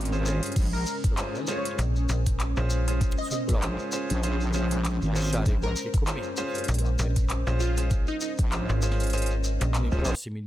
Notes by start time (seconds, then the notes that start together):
Already playing: G#1 G#3 C#4 A#4 D#5 D#6
0.01 closed hi-hat
0.05 closed hi-hat
0.12 C#4 F4 G#4 C5, shekere
0.26 C#4 F4 G#4 C5, shekere
0.43 closed hi-hat, shekere
0.46 closed hi-hat
0.52 closed hi-hat
0.56 A#1 C5, kick, closed hi-hat, crash, shekere
0.62 closed hi-hat
0.66 closed hi-hat
0.73 A#4, shekere
0.86 shekere
1.04 kick, closed hi-hat, shekere
1.17 C#4 F4 G#4 C5, clap, closed hi-hat, shekere
1.27 C6
1.35 shekere
1.47 C#4 F4 G#4 C5 C#5, snare, shekere
1.65 closed hi-hat, shekere
1.78 A#1, closed hi-hat, shekere
1.96 shekere
2.09 A#1, shekere
2.26 kick, closed hi-hat, shekere
2.39 clap, closed hi-hat, shekere
2.56 A#1 C#4 F4 G#4 C5, shekere
2.70 shekere
2.88 C#4 F4 G#4 C5, closed hi-hat, shekere
3.01 kick, closed hi-hat, shekere
3.17 D#5, shekere
3.31 D#5, shekere
3.49 A#1, kick, closed hi-hat, shekere
3.62 C#4 F4 G#4 C5, clap, closed hi-hat, shekere
3.79 shekere
3.92 C#4 F4 G#4 C5, shekere
4.10 A#1, closed hi-hat, shekere
4.23 C#4 F4 G#4 C5, closed hi-hat, shekere
4.41 shekere
4.53 C#4 F4 G#4 C5, shekere
4.71 closed hi-hat, shekere
4.84 clap, closed hi-hat, shekere
5.02 G#1, shekere
5.15 C#4 F4 G#4 C5, shekere
5.32 closed hi-hat, shekere
5.46 A#1, kick, closed hi-hat, shekere
5.62 A#4, shekere
5.76 shekere
5.94 kick, closed hi-hat, shekere
6.06 C#4 F4 G#4 C5, clap, closed hi-hat, shekere
6.17 D#5
6.23 shekere
6.37 C#4 F4 G#4 C5, snare, shekere
6.54 closed hi-hat, shekere
6.58 closed hi-hat
6.64 closed hi-hat
6.68 A#1, closed hi-hat, shekere
6.74 closed hi-hat
6.79 closed hi-hat
6.85 shekere
6.99 A#1, shekere
7.16 kick, closed hi-hat, shekere
7.29 clap, closed hi-hat, shekere
7.47 A#1 C#4 F4 G#4 C5, shekere
7.60 F4, shekere
7.77 C#4 F4 G#4 C5, closed hi-hat, shekere
7.90 kick, closed hi-hat, shekere
8.07 D#4, shekere
8.21 D#4, shekere
8.38 A#1, kick, closed hi-hat, shekere
8.52 C#4 F4 G#4 C5, clap, closed hi-hat, shekere
8.69 G#1, shekere
8.82 C#4 F4 G#4 C5, shekere
8.91 snare
9.00 closed hi-hat, shekere
9.03 closed hi-hat
9.07 closed hi-hat
9.10 closed hi-hat, shekere
9.13 C#4 F4 G#4 C5, closed hi-hat
9.18 closed hi-hat
9.22 closed hi-hat
9.26 closed hi-hat
9.30 shekere
9.44 shekere
9.61 A#1, closed hi-hat, shekere
9.74 clap, closed hi-hat, shekere
9.92 C#2 C#4 F4 G#4 C5, shekere
10.05 A#1 C#4 F4 G#4 C5, shekere